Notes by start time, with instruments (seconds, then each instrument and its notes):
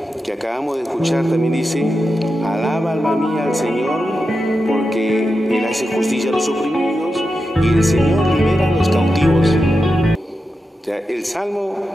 0.99 clean electric guitar E3
1.40 clean electric guitar B3
1.61 clean electric guitar C#4
1.81 clean electric guitar A3
2.22 clean electric guitar C#4
2.63 clean electric guitar A3
3.04 clean electric guitar E4
3.25 clean electric guitar F#4
3.45 clean electric guitar B3
3.66 clean electric guitar C#4
3.87 clean electric guitar F#4
4.28 clean electric guitar A3
4.69 clean electric guitar C#4
5.09 clean electric guitar A3
5.51 clean electric guitar B3
5.71 clean electric guitar C#4
5.91 clean electric guitar A3
6.33 clean electric guitar F#4
6.74 clean electric guitar C#4
7.15 clean electric guitar F#4
7.56 fingered electric bass F#1, clean electric guitar E3
7.76 clean electric guitar A3
7.97 fingered electric bass F#1, clean electric guitar C#4
8.18 clean electric guitar F#4
8.39 fingered electric bass F#1, clean electric guitar A3
8.59 clean electric guitar C#4
8.80 fingered electric bass F#2, clean electric guitar F#4
9.01 clean electric guitar C#4
9.21 fingered electric bass F#1, clean electric guitar E3
9.42 clean electric guitar A3
9.62 fingered electric bass F#1, clean electric guitar C#4
9.83 clean electric guitar F#4
10.03 fingered electric bass A1, clean electric guitar A3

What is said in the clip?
que acabamos de escuchar también dice, alaba alma mía al Señor porque Él hace justicia a los oprimidos y el Señor libera a los cautivos. O sea, el Salmo